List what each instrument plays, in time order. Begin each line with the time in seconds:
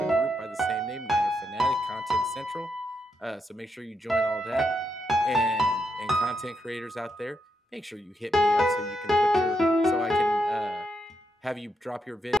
Already playing: steel-string acoustic guitar F#4
0.09 upright piano E5
0.59 upright piano F#5
1.10 upright piano G#5
1.60 upright piano B5
2.10 upright piano B5
4.10 upright piano E5
4.52 upright piano E5
4.59 upright piano F#5
5.10 upright piano G#5
5.35 upright piano A5
5.60 upright piano B5
6.09 upright piano D#6
8.34 upright piano G#4
8.59 upright piano B4
9.09 upright piano G#4
9.34 upright piano F#4
9.59 upright piano E4
9.84 upright piano F#4
10.10 upright piano G#4
12.33 upright piano G#4